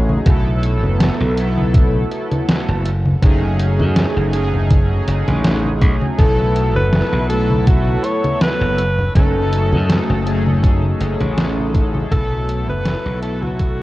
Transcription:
Already playing: A1 F#3 A3 C#4 D#4 G#4
0.09 high conga
0.25 B1 F#3 A3 B3 E4 A4, kick, closed hi-hat, high conga
0.46 high conga
0.63 closed hi-hat
0.83 F#1, high conga
1.00 snare, closed hi-hat, high conga
1.20 B1, high conga
1.35 F#3 A3 B3 E4 A4, closed hi-hat
1.58 high conga
1.74 kick, closed hi-hat, high conga
1.95 high conga
2.12 closed hi-hat
2.32 closed hi-hat, high conga
2.49 snare, closed hi-hat, high conga
2.68 F#1, high conga
2.86 closed hi-hat
3.06 high conga
3.21 F#1 F#3 A3 C#4 D#4 G#4, kick, closed hi-hat, high conga
3.43 high conga
3.59 closed hi-hat
3.79 F#2, high conga
3.96 snare, closed hi-hat, high conga
4.16 F#1, high conga
4.32 F#3 A3 C#4 D#4 G#4, closed hi-hat
4.53 high conga
4.70 kick, closed hi-hat, high conga
4.91 high conga
5.07 F#1, closed hi-hat
5.28 A1, closed hi-hat, high conga
5.44 snare, closed hi-hat, high conga
5.65 high conga
5.82 B1, kick, closed hi-hat
6.02 high conga
6.17 B1 F#3 A3 B3 E4 A4 B4 A5 E6, kick, closed hi-hat, high conga
6.39 high conga
6.56 closed hi-hat
6.76 F#1 B4, high conga
6.93 snare, closed hi-hat, high conga
7.13 B1, high conga
7.29 F#3 A3 B3 E4 A4, closed hi-hat
7.50 high conga
7.67 F#4, kick, closed hi-hat, high conga
7.87 high conga
8.04 C#5, closed hi-hat
8.24 closed hi-hat, high conga
8.41 B4, snare, closed hi-hat, high conga
8.61 F#1, high conga
8.78 A3 G#5 D#6, closed hi-hat
8.99 high conga
9.14 F#1 F#3 A3 C#4 D#4 A4, kick, closed hi-hat, high conga
9.36 high conga
9.53 closed hi-hat
9.73 F#2, high conga
9.90 snare, closed hi-hat, high conga
10.10 F#1, high conga
10.25 F#3 A3 C#4 D#4 G#4, closed hi-hat
10.47 high conga
10.63 kick, closed hi-hat, high conga
10.84 high conga
11.01 F#1, closed hi-hat
11.20 A1, closed hi-hat, high conga
11.38 snare, closed hi-hat, high conga
11.58 high conga
11.74 kick, closed hi-hat
11.95 high conga
12.10 B1 F#3 A3 B3 E4 A4 B4 A5 E6, kick, closed hi-hat, high conga
12.32 high conga
12.49 closed hi-hat
12.69 F#1 B4, high conga
12.85 snare, closed hi-hat, high conga
13.05 B1, high conga
13.20 F#3 A3 B3 E4 A4, closed hi-hat
13.42 F#4, high conga
13.59 kick, closed hi-hat, high conga

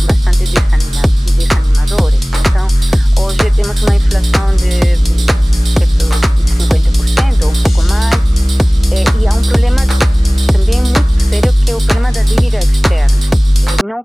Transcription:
0.09 F1, kick, ride, tambourine
0.22 tambourine
0.33 open hi-hat
0.46 tambourine
0.56 kick, clap, ride
0.69 tambourine
0.80 open hi-hat
0.93 tambourine
1.04 kick, ride, tambourine
1.17 tambourine
1.28 open hi-hat
1.40 tambourine
1.51 kick, clap, ride, tambourine
1.64 tambourine
1.75 open hi-hat
1.87 tambourine
1.98 kick, ride, tambourine
2.11 tambourine
2.22 open hi-hat
2.34 clap, tambourine
2.45 kick, clap, ride, tambourine
2.58 tambourine
2.69 open hi-hat
2.82 tambourine
2.93 kick, ride, tambourine
3.05 tambourine
3.17 open hi-hat
3.29 tambourine
3.40 kick, clap, ride, tambourine
3.53 tambourine
3.64 open hi-hat
3.76 tambourine
3.87 A#1, kick, ride, tambourine
4.00 tambourine
4.11 open hi-hat
4.24 tambourine
4.34 kick, clap, ride, tambourine
4.47 tambourine
4.58 open hi-hat
4.71 tambourine
4.82 kick, ride, tambourine
4.94 tambourine
5.05 open hi-hat
5.18 tambourine
5.29 kick, clap, ride, tambourine
5.42 tambourine
5.53 open hi-hat
5.65 tambourine
5.76 kick, ride, tambourine
5.89 tambourine
6.00 open hi-hat
6.12 clap, tambourine
6.23 kick, clap, ride
6.36 tambourine
6.47 open hi-hat
6.60 tambourine
6.71 kick, ride, tambourine
6.83 tambourine
6.94 open hi-hat
7.07 tambourine
7.18 kick, clap, ride
7.31 tambourine
7.42 open hi-hat
7.54 tambourine
7.65 C2, kick, crash, ride
7.78 tambourine
7.89 open hi-hat
8.02 tambourine
8.12 kick, clap, ride, tambourine
8.25 tambourine
8.36 open hi-hat
8.49 tambourine
8.60 kick, ride, tambourine
8.72 tambourine
8.83 open hi-hat
8.96 tambourine
9.07 kick, clap, ride, tambourine
9.20 tambourine
9.31 open hi-hat
9.43 tambourine
9.54 kick, ride, tambourine
9.67 tambourine
9.78 open hi-hat
9.89 clap, tambourine
10.01 kick, clap, ride
10.14 tambourine
10.25 open hi-hat
10.38 tambourine
10.49 kick, ride, tambourine
10.61 tambourine
10.72 open hi-hat
10.85 tambourine
10.96 kick, clap, ride, tambourine
11.09 tambourine
11.20 open hi-hat
11.32 tambourine
11.43 G1, kick, ride, tambourine
11.56 tambourine
11.67 open hi-hat
11.80 tambourine
11.90 kick, clap, ride, tambourine
12.03 tambourine
12.14 open hi-hat
12.27 tambourine
12.38 kick, ride, tambourine
12.50 tambourine
12.61 open hi-hat
12.74 tambourine
12.85 kick, clap, ride, tambourine
12.98 tambourine
13.09 open hi-hat
13.21 tambourine
13.32 kick, ride, tambourine
13.45 tambourine
13.56 open hi-hat
13.67 clap, tambourine

